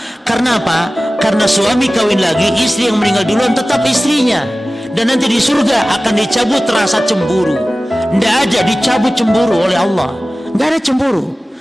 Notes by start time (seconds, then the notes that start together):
0.26 D2 F#5
0.50 A3 D4 F#4 E5
0.62 G5
0.73 A3 D4 F#4 F#5
0.96 A3 D4 F#4 E5
1.19 A3 D4 F#4 D5
1.31 C#5
1.41 A3 D4 F#4 D5
1.64 D#2 B4
1.87 A3 B3 F#4 C#5
2.00 D#5
2.11 A3 B3 F#4 B4
2.34 E2 E5
2.58 G3 B3 E4
2.81 G3 B3 E4
3.02 A2 F#5
3.25 G3 A#3 C#4 E5
3.37 G5
3.48 G3 A#3 C#4 F#5
3.71 B2 E5
3.95 F#3 B3 D4 D5
4.18 F#3 B3 D4 B4
4.41 A2 C#5
4.65 A3 C#4 E4
4.89 A3 C#4 E4
5.11 A3 C#4 E4 B4
5.24 A4
5.35 A3 C#4 E4 B4
5.47 C#5
5.58 A3 C#4 E4 D5
5.71 E5
5.82 D2 F#5
6.05 A3 D4 F#4 E5
6.18 G5
6.29 A3 D4 F#4 F#5
6.52 A3 D4 F#4 E5
6.75 A3 D4 F#4 D5
6.87 C#5
6.98 A3 D4 F#4 D5
7.21 D#2 B4
7.43 A3 B3 F#4 C#5
7.56 D#5
7.67 A3 B3 F#4 B4
7.90 E2 E5
8.14 G3 B3 E4
8.37 G3 B3 E4
8.59 C#2 F#5
8.81 A3 C#4 E4 E5
8.94 G#5
9.04 A3 C#4 E4 F#5
9.27 D2 E5
9.51 A3 B3 F#4 D5
9.74 A3 B3 F#4 C#5
9.97 E2 B4
10.21 G#3 B3 E4
10.45 G#3 B3 E4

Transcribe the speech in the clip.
karena apa? Karena suami kawin lagi istri yang meninggal duluan tetap istrinya. Dan nanti di surga akan dicabut rasa cemburu. Tidak ada dicabut cemburu oleh Allah. Nggak ada cemburu.